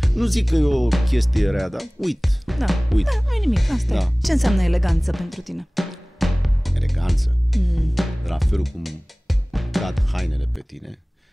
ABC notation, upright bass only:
X:1
M:4/4
L:1/16
Q:"Swing 16ths" 1/4=68
K:Bbm
V:1 name="Upright bass" clef=bass
B,,,3 B,,,3 D,, z4 B,,,4- B,,, | B,,,3 B,,,3 D,, z4 z F,,,2 F,,,2 | B,,,3 B,,,3 D,, z4 B,,,4- B,,, |]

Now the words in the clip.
Nu zic că e o chestie rea, dar uit. Da. Uit. Da, nu e nimic, asta Da. e. Ce înseamnă eleganță pentru tine? Eleganță. Mm. de la felul cum cad hainele pe tine,